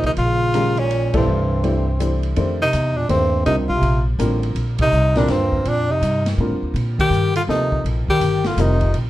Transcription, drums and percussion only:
0, 0, Header, 1, 2, 480
1, 0, Start_track
1, 0, Tempo, 365186
1, 238, Time_signature, 3, 2, 24, 8
1, 11957, End_track
2, 0, Start_track
2, 0, Title_t, "Drums"
2, 45, Note_on_c, 9, 51, 45
2, 53, Note_on_c, 9, 36, 48
2, 177, Note_off_c, 9, 51, 0
2, 185, Note_off_c, 9, 36, 0
2, 217, Note_on_c, 9, 51, 56
2, 349, Note_off_c, 9, 51, 0
2, 707, Note_on_c, 9, 44, 43
2, 707, Note_on_c, 9, 51, 62
2, 839, Note_off_c, 9, 44, 0
2, 839, Note_off_c, 9, 51, 0
2, 1015, Note_on_c, 9, 51, 40
2, 1146, Note_off_c, 9, 51, 0
2, 1191, Note_on_c, 9, 51, 50
2, 1323, Note_off_c, 9, 51, 0
2, 1493, Note_on_c, 9, 51, 69
2, 1497, Note_on_c, 9, 36, 76
2, 1625, Note_off_c, 9, 51, 0
2, 1628, Note_off_c, 9, 36, 0
2, 2152, Note_on_c, 9, 51, 48
2, 2283, Note_off_c, 9, 51, 0
2, 2632, Note_on_c, 9, 44, 52
2, 2632, Note_on_c, 9, 51, 58
2, 2763, Note_off_c, 9, 44, 0
2, 2763, Note_off_c, 9, 51, 0
2, 2933, Note_on_c, 9, 51, 39
2, 3065, Note_off_c, 9, 51, 0
2, 3106, Note_on_c, 9, 51, 55
2, 3237, Note_off_c, 9, 51, 0
2, 3589, Note_on_c, 9, 44, 52
2, 3589, Note_on_c, 9, 51, 60
2, 3720, Note_off_c, 9, 44, 0
2, 3720, Note_off_c, 9, 51, 0
2, 4064, Note_on_c, 9, 51, 57
2, 4196, Note_off_c, 9, 51, 0
2, 4548, Note_on_c, 9, 51, 54
2, 4679, Note_off_c, 9, 51, 0
2, 4862, Note_on_c, 9, 36, 51
2, 4993, Note_off_c, 9, 36, 0
2, 5029, Note_on_c, 9, 51, 55
2, 5160, Note_off_c, 9, 51, 0
2, 5514, Note_on_c, 9, 44, 51
2, 5514, Note_on_c, 9, 51, 66
2, 5646, Note_off_c, 9, 44, 0
2, 5646, Note_off_c, 9, 51, 0
2, 5823, Note_on_c, 9, 51, 44
2, 5955, Note_off_c, 9, 51, 0
2, 5989, Note_on_c, 9, 51, 54
2, 6121, Note_off_c, 9, 51, 0
2, 6289, Note_on_c, 9, 51, 76
2, 6298, Note_on_c, 9, 36, 79
2, 6421, Note_off_c, 9, 51, 0
2, 6430, Note_off_c, 9, 36, 0
2, 6461, Note_on_c, 9, 44, 44
2, 6592, Note_off_c, 9, 44, 0
2, 6775, Note_on_c, 9, 51, 41
2, 6778, Note_on_c, 9, 38, 34
2, 6907, Note_off_c, 9, 51, 0
2, 6909, Note_off_c, 9, 38, 0
2, 6943, Note_on_c, 9, 51, 54
2, 6946, Note_on_c, 9, 38, 34
2, 7075, Note_off_c, 9, 51, 0
2, 7078, Note_off_c, 9, 38, 0
2, 7259, Note_on_c, 9, 36, 54
2, 7390, Note_off_c, 9, 36, 0
2, 7431, Note_on_c, 9, 51, 55
2, 7562, Note_off_c, 9, 51, 0
2, 7920, Note_on_c, 9, 44, 52
2, 7920, Note_on_c, 9, 51, 64
2, 8051, Note_off_c, 9, 44, 0
2, 8051, Note_off_c, 9, 51, 0
2, 8229, Note_on_c, 9, 51, 62
2, 8232, Note_on_c, 9, 38, 41
2, 8360, Note_off_c, 9, 51, 0
2, 8363, Note_off_c, 9, 38, 0
2, 8882, Note_on_c, 9, 51, 55
2, 9013, Note_off_c, 9, 51, 0
2, 9191, Note_on_c, 9, 36, 78
2, 9196, Note_on_c, 9, 51, 70
2, 9323, Note_off_c, 9, 36, 0
2, 9327, Note_off_c, 9, 51, 0
2, 9364, Note_on_c, 9, 44, 54
2, 9495, Note_off_c, 9, 44, 0
2, 9667, Note_on_c, 9, 51, 68
2, 9799, Note_off_c, 9, 51, 0
2, 9845, Note_on_c, 9, 38, 36
2, 9977, Note_off_c, 9, 38, 0
2, 10150, Note_on_c, 9, 36, 52
2, 10281, Note_off_c, 9, 36, 0
2, 10327, Note_on_c, 9, 51, 55
2, 10458, Note_off_c, 9, 51, 0
2, 10628, Note_on_c, 9, 36, 59
2, 10759, Note_off_c, 9, 36, 0
2, 10793, Note_on_c, 9, 44, 47
2, 10793, Note_on_c, 9, 51, 66
2, 10924, Note_off_c, 9, 44, 0
2, 10924, Note_off_c, 9, 51, 0
2, 11097, Note_on_c, 9, 51, 44
2, 11100, Note_on_c, 9, 38, 52
2, 11229, Note_off_c, 9, 51, 0
2, 11231, Note_off_c, 9, 38, 0
2, 11272, Note_on_c, 9, 44, 53
2, 11272, Note_on_c, 9, 51, 65
2, 11403, Note_off_c, 9, 44, 0
2, 11403, Note_off_c, 9, 51, 0
2, 11576, Note_on_c, 9, 51, 45
2, 11583, Note_on_c, 9, 36, 46
2, 11707, Note_off_c, 9, 51, 0
2, 11715, Note_off_c, 9, 36, 0
2, 11747, Note_on_c, 9, 51, 55
2, 11879, Note_off_c, 9, 51, 0
2, 11957, End_track
0, 0, End_of_file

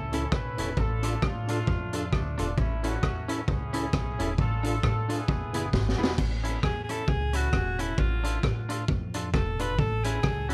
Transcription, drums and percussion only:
0, 0, Header, 1, 2, 480
1, 0, Start_track
1, 0, Key_signature, 3, "major"
1, 0, Tempo, 450789
1, 823, Time_signature, 4, 2, 24, 8
1, 11221, End_track
2, 0, Start_track
2, 0, Title_t, "Drums"
2, 135, Note_on_c, 9, 42, 92
2, 241, Note_off_c, 9, 42, 0
2, 341, Note_on_c, 9, 36, 117
2, 341, Note_on_c, 9, 37, 97
2, 447, Note_off_c, 9, 37, 0
2, 448, Note_off_c, 9, 36, 0
2, 618, Note_on_c, 9, 42, 85
2, 725, Note_off_c, 9, 42, 0
2, 820, Note_on_c, 9, 36, 112
2, 927, Note_off_c, 9, 36, 0
2, 1095, Note_on_c, 9, 42, 91
2, 1201, Note_off_c, 9, 42, 0
2, 1303, Note_on_c, 9, 36, 111
2, 1304, Note_on_c, 9, 37, 100
2, 1409, Note_off_c, 9, 36, 0
2, 1411, Note_off_c, 9, 37, 0
2, 1580, Note_on_c, 9, 42, 85
2, 1687, Note_off_c, 9, 42, 0
2, 1782, Note_on_c, 9, 36, 107
2, 1889, Note_off_c, 9, 36, 0
2, 2053, Note_on_c, 9, 42, 94
2, 2160, Note_off_c, 9, 42, 0
2, 2263, Note_on_c, 9, 36, 106
2, 2264, Note_on_c, 9, 37, 91
2, 2370, Note_off_c, 9, 36, 0
2, 2371, Note_off_c, 9, 37, 0
2, 2540, Note_on_c, 9, 42, 90
2, 2646, Note_off_c, 9, 42, 0
2, 2743, Note_on_c, 9, 36, 108
2, 2849, Note_off_c, 9, 36, 0
2, 3020, Note_on_c, 9, 42, 89
2, 3127, Note_off_c, 9, 42, 0
2, 3226, Note_on_c, 9, 36, 96
2, 3226, Note_on_c, 9, 37, 109
2, 3332, Note_off_c, 9, 36, 0
2, 3333, Note_off_c, 9, 37, 0
2, 3502, Note_on_c, 9, 42, 85
2, 3608, Note_off_c, 9, 42, 0
2, 3705, Note_on_c, 9, 36, 112
2, 3811, Note_off_c, 9, 36, 0
2, 3977, Note_on_c, 9, 42, 92
2, 4083, Note_off_c, 9, 42, 0
2, 4187, Note_on_c, 9, 36, 106
2, 4189, Note_on_c, 9, 37, 101
2, 4293, Note_off_c, 9, 36, 0
2, 4296, Note_off_c, 9, 37, 0
2, 4466, Note_on_c, 9, 42, 85
2, 4573, Note_off_c, 9, 42, 0
2, 4667, Note_on_c, 9, 36, 110
2, 4774, Note_off_c, 9, 36, 0
2, 4944, Note_on_c, 9, 42, 89
2, 5050, Note_off_c, 9, 42, 0
2, 5147, Note_on_c, 9, 36, 103
2, 5149, Note_on_c, 9, 37, 94
2, 5254, Note_off_c, 9, 36, 0
2, 5256, Note_off_c, 9, 37, 0
2, 5425, Note_on_c, 9, 42, 80
2, 5532, Note_off_c, 9, 42, 0
2, 5626, Note_on_c, 9, 36, 113
2, 5733, Note_off_c, 9, 36, 0
2, 5897, Note_on_c, 9, 42, 96
2, 6003, Note_off_c, 9, 42, 0
2, 6105, Note_on_c, 9, 36, 109
2, 6109, Note_on_c, 9, 38, 57
2, 6211, Note_off_c, 9, 36, 0
2, 6216, Note_off_c, 9, 38, 0
2, 6267, Note_on_c, 9, 38, 67
2, 6373, Note_off_c, 9, 38, 0
2, 6425, Note_on_c, 9, 38, 101
2, 6531, Note_off_c, 9, 38, 0
2, 6582, Note_on_c, 9, 36, 113
2, 6585, Note_on_c, 9, 49, 94
2, 6688, Note_off_c, 9, 36, 0
2, 6691, Note_off_c, 9, 49, 0
2, 6862, Note_on_c, 9, 42, 91
2, 6969, Note_off_c, 9, 42, 0
2, 7061, Note_on_c, 9, 36, 100
2, 7063, Note_on_c, 9, 37, 101
2, 7167, Note_off_c, 9, 36, 0
2, 7170, Note_off_c, 9, 37, 0
2, 7336, Note_on_c, 9, 42, 81
2, 7442, Note_off_c, 9, 42, 0
2, 7537, Note_on_c, 9, 36, 110
2, 7643, Note_off_c, 9, 36, 0
2, 7806, Note_on_c, 9, 42, 94
2, 7913, Note_off_c, 9, 42, 0
2, 8017, Note_on_c, 9, 36, 117
2, 8018, Note_on_c, 9, 37, 94
2, 8123, Note_off_c, 9, 36, 0
2, 8125, Note_off_c, 9, 37, 0
2, 8295, Note_on_c, 9, 42, 87
2, 8401, Note_off_c, 9, 42, 0
2, 8497, Note_on_c, 9, 36, 114
2, 8603, Note_off_c, 9, 36, 0
2, 8778, Note_on_c, 9, 42, 88
2, 8884, Note_off_c, 9, 42, 0
2, 8980, Note_on_c, 9, 36, 105
2, 8984, Note_on_c, 9, 37, 104
2, 9086, Note_off_c, 9, 36, 0
2, 9091, Note_off_c, 9, 37, 0
2, 9259, Note_on_c, 9, 42, 92
2, 9366, Note_off_c, 9, 42, 0
2, 9459, Note_on_c, 9, 36, 111
2, 9566, Note_off_c, 9, 36, 0
2, 9730, Note_on_c, 9, 42, 101
2, 9837, Note_off_c, 9, 42, 0
2, 9941, Note_on_c, 9, 36, 111
2, 9943, Note_on_c, 9, 37, 99
2, 10047, Note_off_c, 9, 36, 0
2, 10049, Note_off_c, 9, 37, 0
2, 10214, Note_on_c, 9, 42, 89
2, 10321, Note_off_c, 9, 42, 0
2, 10420, Note_on_c, 9, 36, 107
2, 10526, Note_off_c, 9, 36, 0
2, 10693, Note_on_c, 9, 42, 89
2, 10799, Note_off_c, 9, 42, 0
2, 10896, Note_on_c, 9, 37, 105
2, 10900, Note_on_c, 9, 36, 96
2, 11002, Note_off_c, 9, 37, 0
2, 11006, Note_off_c, 9, 36, 0
2, 11178, Note_on_c, 9, 42, 84
2, 11221, Note_off_c, 9, 42, 0
2, 11221, End_track
0, 0, End_of_file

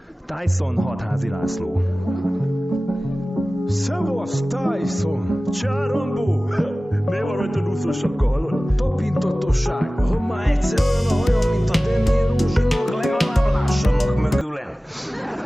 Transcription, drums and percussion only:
0, 0, Header, 1, 2, 480
1, 0, Start_track
1, 0, Key_signature, 3, "minor"
1, 0, Tempo, 645161
1, 338, Time_signature, 4, 2, 24, 8
1, 10721, End_track
2, 0, Start_track
2, 0, Title_t, "Drums"
2, 4897, Note_on_c, 9, 38, 109
2, 4971, Note_off_c, 9, 38, 0
2, 5506, Note_on_c, 9, 37, 80
2, 5581, Note_off_c, 9, 37, 0
2, 5617, Note_on_c, 9, 38, 62
2, 5691, Note_off_c, 9, 38, 0
2, 5985, Note_on_c, 9, 38, 97
2, 6060, Note_off_c, 9, 38, 0
2, 6098, Note_on_c, 9, 36, 110
2, 6172, Note_off_c, 9, 36, 0
2, 6466, Note_on_c, 9, 36, 88
2, 6540, Note_off_c, 9, 36, 0
2, 7057, Note_on_c, 9, 36, 85
2, 7131, Note_off_c, 9, 36, 0
2, 7299, Note_on_c, 9, 38, 110
2, 7373, Note_off_c, 9, 38, 0
2, 7425, Note_on_c, 9, 36, 85
2, 7426, Note_on_c, 9, 37, 82
2, 7500, Note_off_c, 9, 36, 0
2, 7500, Note_off_c, 9, 37, 0
2, 7536, Note_on_c, 9, 38, 62
2, 7611, Note_off_c, 9, 38, 0
2, 7777, Note_on_c, 9, 36, 92
2, 7852, Note_off_c, 9, 36, 0
2, 8018, Note_on_c, 9, 36, 118
2, 8018, Note_on_c, 9, 42, 69
2, 8018, Note_on_c, 9, 49, 102
2, 8019, Note_on_c, 9, 60, 71
2, 8092, Note_off_c, 9, 36, 0
2, 8092, Note_off_c, 9, 42, 0
2, 8092, Note_off_c, 9, 49, 0
2, 8094, Note_off_c, 9, 60, 0
2, 8258, Note_on_c, 9, 42, 61
2, 8332, Note_off_c, 9, 42, 0
2, 8383, Note_on_c, 9, 60, 78
2, 8386, Note_on_c, 9, 36, 87
2, 8458, Note_off_c, 9, 60, 0
2, 8460, Note_off_c, 9, 36, 0
2, 8499, Note_on_c, 9, 42, 78
2, 8573, Note_off_c, 9, 42, 0
2, 8737, Note_on_c, 9, 38, 116
2, 8737, Note_on_c, 9, 60, 61
2, 8737, Note_on_c, 9, 61, 82
2, 8738, Note_on_c, 9, 42, 51
2, 8811, Note_off_c, 9, 38, 0
2, 8812, Note_off_c, 9, 42, 0
2, 8812, Note_off_c, 9, 60, 0
2, 8812, Note_off_c, 9, 61, 0
2, 8976, Note_on_c, 9, 36, 92
2, 8978, Note_on_c, 9, 42, 61
2, 8979, Note_on_c, 9, 60, 68
2, 9051, Note_off_c, 9, 36, 0
2, 9053, Note_off_c, 9, 42, 0
2, 9053, Note_off_c, 9, 60, 0
2, 9220, Note_on_c, 9, 42, 52
2, 9294, Note_off_c, 9, 42, 0
2, 9346, Note_on_c, 9, 36, 88
2, 9347, Note_on_c, 9, 37, 91
2, 9420, Note_off_c, 9, 36, 0
2, 9421, Note_off_c, 9, 37, 0
2, 9458, Note_on_c, 9, 38, 70
2, 9458, Note_on_c, 9, 42, 69
2, 9532, Note_off_c, 9, 38, 0
2, 9532, Note_off_c, 9, 42, 0
2, 9582, Note_on_c, 9, 60, 75
2, 9656, Note_off_c, 9, 60, 0
2, 9697, Note_on_c, 9, 42, 52
2, 9698, Note_on_c, 9, 61, 74
2, 9772, Note_off_c, 9, 42, 0
2, 9773, Note_off_c, 9, 61, 0
2, 9824, Note_on_c, 9, 38, 111
2, 9898, Note_off_c, 9, 38, 0
2, 9938, Note_on_c, 9, 36, 117
2, 9938, Note_on_c, 9, 42, 72
2, 9938, Note_on_c, 9, 60, 70
2, 10012, Note_off_c, 9, 36, 0
2, 10012, Note_off_c, 9, 42, 0
2, 10012, Note_off_c, 9, 60, 0
2, 10178, Note_on_c, 9, 42, 60
2, 10252, Note_off_c, 9, 42, 0
2, 10302, Note_on_c, 9, 60, 77
2, 10306, Note_on_c, 9, 36, 92
2, 10376, Note_off_c, 9, 60, 0
2, 10380, Note_off_c, 9, 36, 0
2, 10418, Note_on_c, 9, 42, 79
2, 10492, Note_off_c, 9, 42, 0
2, 10655, Note_on_c, 9, 60, 61
2, 10655, Note_on_c, 9, 61, 80
2, 10657, Note_on_c, 9, 42, 52
2, 10721, Note_off_c, 9, 42, 0
2, 10721, Note_off_c, 9, 60, 0
2, 10721, Note_off_c, 9, 61, 0
2, 10721, End_track
0, 0, End_of_file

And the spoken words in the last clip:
Tyson Hatházi László. Szevasz, Tyson! Csá, Rambó! Miért van rajta úszós sapka, hallod? Tapintatosság! Ha már egyszer olyan a hajam, mint a Demjén Rózsinak, legalább lássanak mögülen.